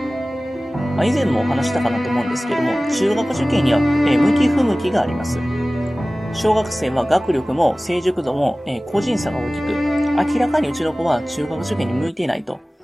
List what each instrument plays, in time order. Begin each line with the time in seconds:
Already playing: grand piano A1 E2 E4 C5 E5 C6 E6, cello C4
0.10 grand piano E5
0.32 grand piano C5
0.54 grand piano E4
0.74 grand piano G1 G2, cello B3
0.96 grand piano G3
1.18 grand piano E4
1.39 grand piano B4
1.60 grand piano E5
1.84 grand piano B4
2.06 grand piano B5
2.27 grand piano E6
2.48 cello E4, grand piano B5
2.71 cello D4, grand piano E5
2.92 cello B3, grand piano B4
3.14 cello C4, grand piano E4
3.33 grand piano F1 F2, cello D4
3.56 grand piano F3
3.76 grand piano F4
3.97 grand piano A4
4.18 grand piano F2
4.39 grand piano F3
4.60 cello A3, grand piano A4
4.83 grand piano B4
5.05 grand piano E2, cello B3
5.28 grand piano B2
5.51 grand piano G#4
5.74 grand piano D5
5.96 grand piano A1, cello A3
6.21 grand piano E2
6.47 grand piano A4
6.71 grand piano C5
6.96 grand piano E5
7.20 grand piano A5
7.45 grand piano C6
7.71 grand piano E6
7.94 grand piano C6
8.21 grand piano E5
8.45 grand piano C5
8.70 grand piano A4
8.91 grand piano A1, cello D4
9.17 grand piano E2
9.40 grand piano A4
9.62 grand piano C5
9.85 grand piano E5
10.07 grand piano A5
10.30 grand piano C6
10.50 grand piano E6
10.69 cello C4, grand piano C6
10.93 grand piano E5
11.13 grand piano C5
11.35 grand piano A4
11.54 grand piano G2, cello B3
11.77 grand piano G3
11.97 grand piano B4